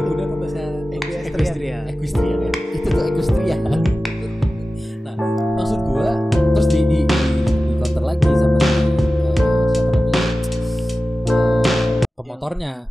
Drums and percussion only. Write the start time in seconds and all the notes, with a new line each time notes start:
1.02 finger snap
1.39 kick
2.15 kick
2.54 finger snap
2.91 kick
3.29 kick
3.86 kick
4.05 finger snap
4.43 kick
6.32 kick, closed hi-hat
6.70 closed hi-hat
7.09 snare, closed hi-hat
7.47 kick, closed hi-hat
7.85 closed hi-hat
8.23 kick, closed hi-hat
8.60 snare, closed hi-hat
8.99 kick, closed hi-hat
9.37 kick, closed hi-hat
9.75 closed hi-hat
9.94 kick
10.14 snare, closed hi-hat
10.52 closed hi-hat
10.89 closed hi-hat
11.27 closed hi-hat
11.64 snare, closed hi-hat